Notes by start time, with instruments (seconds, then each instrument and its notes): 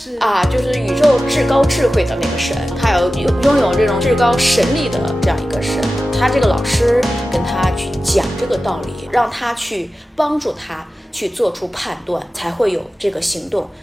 0.43 double bass A#1, analog synth pad A#3 C#4 F4, tine electric piano C#4 F4 A#4 C#5, kick, closed hi-hat
0.58 closed hi-hat
0.73 double bass A#1, closed hi-hat
0.88 tine electric piano C#4 F4 A#4 C#5, closed hi-hat
1.03 double bass A#1, snare, closed hi-hat
1.18 tine electric piano C#4 F4 A#4 C5, closed hi-hat
1.26 tine electric piano C#5
1.33 double bass A#1, closed hi-hat
1.49 closed hi-hat
1.63 double bass A#1, kick, closed hi-hat
1.78 closed hi-hat
1.94 double bass A#1, kick, closed hi-hat
2.08 closed hi-hat
2.23 double bass D#2, snare, closed hi-hat
2.38 closed hi-hat
2.53 double bass E1, closed hi-hat
2.68 closed hi-hat
2.82 double bass F1, analog synth pad F3 C4 G#4, tine electric piano C4 F4 G#4 C5, kick, closed hi-hat
2.98 closed hi-hat
3.13 double bass F1, closed hi-hat
3.28 tine electric piano C4 F4 G#4 C5, kick, closed hi-hat
3.43 double bass F1, snare, closed hi-hat
3.58 tine electric piano C4 F4 G#4 C5, closed hi-hat
3.73 double bass F1, closed hi-hat
3.88 closed hi-hat
4.03 double bass F1, closed hi-hat
4.18 closed hi-hat
4.33 double bass F1, closed hi-hat
4.48 closed hi-hat
4.63 double bass A#1, snare, closed hi-hat
4.78 closed hi-hat
4.92 double bass G1, tine electric piano C4 F4 G#4 A#4, closed hi-hat
5.08 closed hi-hat
5.22 double bass G#1, analog synth pad G#3 A#3, tine electric piano C4 D#4 G#4 A#4, kick, closed hi-hat
5.38 closed hi-hat
5.53 double bass G#1, closed hi-hat
5.67 tine electric piano C4 D#4 G#4 A#4, closed hi-hat
5.83 double bass G#1, snare, closed hi-hat
5.97 tine electric piano C4 D#4 G#4 C5, closed hi-hat
6.13 double bass G#1, closed hi-hat
6.28 closed hi-hat
6.43 double bass G#1, kick, closed hi-hat
6.58 closed hi-hat
6.73 double bass G#1, kick, closed hi-hat
6.88 closed hi-hat
7.03 double bass C2, tine electric piano F5 G#5, snare, closed hi-hat
7.18 closed hi-hat
7.33 double bass F1, tine electric piano F#5 A#5, closed hi-hat
7.48 tine electric piano F5 G#5, closed hi-hat
7.62 double bass F#1, analog synth pad F#3, tine electric piano C#4 F#4 G#4 A#4, kick, closed hi-hat
7.78 closed hi-hat
7.93 double bass F#1, closed hi-hat
8.07 tine electric piano C#4 F#4 G#4 A#4, kick, closed hi-hat
8.23 double bass F#1, snare, closed hi-hat
8.37 tine electric piano C#4 F#4 G#4 A#4, closed hi-hat
8.53 double bass F#1, closed hi-hat
8.68 closed hi-hat
8.83 double bass F#1, closed hi-hat
8.98 closed hi-hat
9.13 double bass F#1, closed hi-hat
9.28 closed hi-hat
9.43 double bass C2, closed hi-hat, high tom
9.58 closed hi-hat, mid tom
9.73 double bass F1, tine electric piano C#4 F#4 G#4 A#4, mid tom, open hi-hat
9.88 closed hi-hat, floor tom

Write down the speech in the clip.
啊，就是宇宙至高智慧的那个神，他有拥拥有这种至高神力的这样一个神。他这个老师跟他去讲这个道理，让他去帮助他。去做出判断，才会有这个行动。